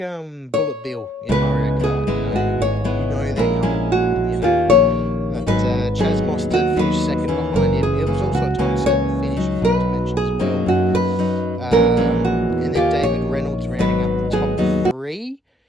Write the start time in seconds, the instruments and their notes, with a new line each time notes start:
0.54 nylon-string guitar C#5
1.29 fingered electric bass C#2, nylon-string guitar C#3 G#3 B3 E4 B4
1.80 nylon-string guitar G#3 B3 E4
1.84 nylon-string guitar G#4
2.07 fingered electric bass G#1, nylon-string guitar G#3 B3 E4
2.32 fingered electric bass G#1, nylon-string guitar G#2 F#4
2.60 fingered electric bass G#1, nylon-string guitar C#5
2.84 nylon-string guitar G#3 B3 E4
3.36 fingered electric bass A#1, nylon-string guitar A#2 G#3 C#4 E4 A#4
3.63 nylon-string guitar G#3 C#4 E4
3.92 nylon-string guitar F#4
4.16 fingered electric bass A#1
4.42 fingered electric bass D#2, nylon-string guitar D#3 A#3 C#4 F4 G4
4.68 fingered electric bass A#1, nylon-string guitar C#5
5.46 fingered electric bass G#1, nylon-string guitar G#2 F#3 B3 D#4 B4
5.99 nylon-string guitar F#3 B3 D#4 G#4
6.25 fingered electric bass D#2
6.50 fingered electric bass D#2, nylon-string guitar D#3 F#4
6.76 fingered electric bass D#2, nylon-string guitar F#3 B3 D#4 B4
7.28 nylon-string guitar E3 A#3 C#4
7.54 fingered electric bass F#1, nylon-string guitar F#2 A#4
7.83 nylon-string guitar G#4
8.06 nylon-string guitar E3 A#3 C#4
8.32 fingered electric bass C#2, nylon-string guitar F#4
8.58 fingered electric bass C#2, nylon-string guitar C#3 E3 A#3 C#4
8.84 fingered electric bass C#2, nylon-string guitar C#5
9.37 nylon-string guitar F#3 D#4
9.61 fingered electric bass B1, nylon-string guitar B2 B4
10.17 nylon-string guitar G#4
10.40 fingered electric bass F#2, nylon-string guitar F#3 A#3 D#4
10.66 nylon-string guitar F#2 F#4, fingered electric bass F#2
10.94 fingered electric bass F#2, nylon-string guitar B4
11.19 nylon-string guitar F#3 D#4
11.71 fingered electric bass A#1, nylon-string guitar A#2 E3 G#3 C#4 A#4
11.97 nylon-string guitar E3 G#3 C#4
12.25 nylon-string guitar F#4
12.50 fingered electric bass E2
12.74 fingered electric bass D#2, nylon-string guitar D#3 A#3 C#4 F4 G4
13.02 fingered electric bass A#1, nylon-string guitar C#5
13.79 fingered electric bass G#1, nylon-string guitar G#2 F#3 B3 D#4 B4
14.32 nylon-string guitar F#3 B3 D#4 G#4
14.58 fingered electric bass D#2, nylon-string guitar F#3 B3 D#4
14.85 fingered electric bass D#2, nylon-string guitar D#3 F#4